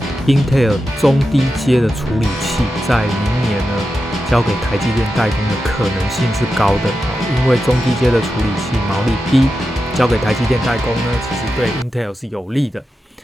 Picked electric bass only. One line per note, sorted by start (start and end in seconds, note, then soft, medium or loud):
0.01 0.16 E1 medium
0.18 0.48 E1 loud
0.52 0.67 E1 medium
0.68 0.84 C#2 medium
0.86 1.02 D2 loud
1.02 1.18 D2 medium
1.21 1.36 D2 loud
1.37 1.53 D2 medium
1.55 1.85 D2 medium
1.89 2.04 D2 medium
2.06 2.21 D2 medium
2.24 2.35 E1 loud
2.40 2.52 E1 loud
2.58 2.70 E1 loud
2.75 2.86 E1 medium
2.92 3.04 E1 loud
3.09 3.21 E1 medium
3.26 3.38 E1 loud
3.43 3.55 E1 loud
3.60 3.72 E1 loud
3.78 3.89 E1 medium
3.94 4.06 E1 loud
4.12 4.23 E1 loud
4.29 4.40 E1 medium
4.45 4.57 E1 medium
4.63 4.75 E1 loud
4.80 4.92 C2 medium
4.97 5.09 C2 loud
5.13 5.25 C2 medium
5.31 5.43 C2 loud
5.47 5.59 C2 medium
5.65 5.77 C2 medium
5.82 5.94 C2 medium
6.00 6.12 C2 loud
6.16 6.28 A1 loud
6.34 6.46 A1 loud
6.51 6.62 A1 medium
6.68 6.80 A1 loud
6.85 6.97 A1 medium
7.03 7.14 A1 medium
7.20 7.31 A1 loud
7.36 7.48 A1 loud
7.54 7.66 A1 medium
7.71 7.83 E1 loud
7.89 8.00 E1 medium
8.05 8.17 E1 medium
8.23 8.34 E1 medium
8.40 8.51 E1 loud
8.56 8.68 E1 medium
8.74 8.85 E1 medium
8.90 9.02 E1 medium
9.08 9.20 E1 loud
9.25 9.37 E1 medium
9.42 9.53 E1 medium
9.59 9.71 E1 medium
9.76 9.87 E1 loud
9.93 10.05 E1 medium
10.10 10.22 E1 loud
10.26 10.38 C2 medium
10.44 10.56 C2 loud
10.60 10.73 C2 medium
10.79 10.91 C2 loud
10.94 11.06 C2 medium
11.12 11.24 C2 medium
11.30 11.42 C2 medium
11.47 11.59 C2 loud
11.64 11.76 A1 loud